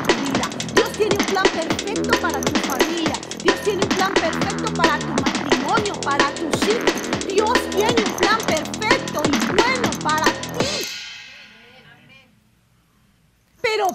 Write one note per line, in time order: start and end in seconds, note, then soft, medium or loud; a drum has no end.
0.00 1.10 E1 loud
0.00 impact medium
0.09 snare loud
0.09 closed hi-hat medium
0.18 snare soft
0.26 closed hi-hat medium
0.35 kick loud
0.35 snare soft
0.35 closed hi-hat soft
0.43 closed hi-hat medium
0.52 closed hi-hat soft
0.60 closed hi-hat medium
0.69 closed hi-hat soft
0.77 snare loud
0.77 closed hi-hat loud
0.86 closed hi-hat soft
0.94 closed hi-hat medium
1.11 1.44 E1 medium
1.11 kick loud
1.11 closed hi-hat medium
1.19 snare medium
1.28 snare soft
1.28 closed hi-hat medium
1.45 1.94 E1 medium
1.45 snare loud
1.45 closed hi-hat loud
1.53 snare soft
1.62 closed hi-hat medium
1.70 kick loud
1.70 snare soft
1.70 closed hi-hat soft
1.79 closed hi-hat medium
1.87 closed hi-hat soft
1.96 2.45 E2 loud
1.96 closed hi-hat medium
2.04 closed hi-hat soft
2.13 snare loud
2.13 closed hi-hat loud
2.21 closed hi-hat soft
2.30 closed hi-hat medium
2.47 3.81 E1 medium
2.47 kick loud
2.47 closed hi-hat medium
2.55 snare medium
2.64 snare soft
2.64 closed hi-hat medium
2.80 snare loud
2.80 closed hi-hat medium
2.89 snare soft
2.97 closed hi-hat medium
3.06 kick loud
3.06 snare soft
3.06 closed hi-hat soft
3.14 closed hi-hat medium
3.23 closed hi-hat soft
3.31 closed hi-hat medium
3.40 closed hi-hat soft
3.48 snare loud
3.48 closed hi-hat loud
3.57 closed hi-hat soft
3.65 closed hi-hat medium
3.82 4.15 E1 medium
3.82 kick loud
3.82 closed hi-hat medium
3.91 snare medium
3.99 snare soft
3.99 closed hi-hat medium
4.16 4.99 E2 medium
4.16 snare loud
4.16 closed hi-hat medium
4.25 snare soft
4.33 closed hi-hat medium
4.41 kick loud
4.41 snare soft
4.41 closed hi-hat soft
4.50 closed hi-hat medium
4.58 closed hi-hat soft
4.67 closed hi-hat medium
4.75 closed hi-hat soft
4.84 snare loud
4.84 closed hi-hat medium
4.92 closed hi-hat soft
5.01 5.16 D2 loud
5.01 closed hi-hat medium
5.18 6.52 E1 medium
5.18 kick loud
5.18 closed hi-hat medium
5.26 snare medium
5.35 snare soft
5.35 closed hi-hat medium
5.52 snare loud
5.52 closed hi-hat medium
5.60 snare soft
5.69 closed hi-hat medium
5.77 kick loud
5.77 snare soft
5.77 closed hi-hat soft
5.86 closed hi-hat medium
5.94 closed hi-hat soft
6.03 closed hi-hat medium
6.11 closed hi-hat soft
6.20 snare loud
6.20 closed hi-hat medium
6.28 closed hi-hat soft
6.36 closed hi-hat medium
6.53 6.86 E1 loud
6.53 kick loud
6.53 closed hi-hat loud
6.62 snare medium
6.70 snare soft
6.70 closed hi-hat medium
6.87 7.37 E1 loud
6.87 snare loud
6.87 closed hi-hat medium
6.96 snare soft
7.04 closed hi-hat medium
7.13 kick loud
7.13 snare soft
7.13 closed hi-hat soft
7.21 closed hi-hat medium
7.30 closed hi-hat soft
7.38 7.88 E2 loud
7.38 closed hi-hat medium
7.47 closed hi-hat soft
7.55 snare loud
7.55 closed hi-hat loud
7.64 closed hi-hat soft
7.72 closed hi-hat medium
7.89 9.23 E1 medium
7.89 kick loud
7.89 closed hi-hat loud
7.97 snare medium
8.06 snare soft
8.06 closed hi-hat medium
8.23 snare loud
8.23 closed hi-hat loud
8.31 snare soft
8.40 closed hi-hat medium
8.48 kick loud
8.48 snare soft
8.48 closed hi-hat soft
8.57 closed hi-hat loud
8.65 closed hi-hat soft
8.74 closed hi-hat medium
8.82 closed hi-hat soft
8.91 snare loud
8.91 closed hi-hat loud
8.99 closed hi-hat soft
9.08 closed hi-hat medium
9.24 9.57 E1 medium
9.24 kick loud
9.24 closed hi-hat loud
9.33 snare medium
9.41 snare soft
9.41 closed hi-hat medium
9.50 kick medium
9.58 10.08 E1 medium
9.58 snare loud
9.58 closed hi-hat loud
9.67 snare soft
9.75 closed hi-hat medium
9.84 kick loud
9.84 snare soft
9.84 closed hi-hat soft
9.92 closed hi-hat medium
10.01 closed hi-hat soft
10.09 10.59 E1 medium
10.09 closed hi-hat medium
10.18 closed hi-hat soft
10.26 snare loud
10.26 closed hi-hat loud
10.35 closed hi-hat soft
10.43 closed hi-hat medium
10.60 10.76 E1 loud
10.60 kick loud
10.60 crash medium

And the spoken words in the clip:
tu vida, Dios tiene un plan perfecto para tu familia, Dios tiene un plan perfecto para tu matrimonio, para tus hijos, Dios tiene un plan perfecto y bueno para ti. Pero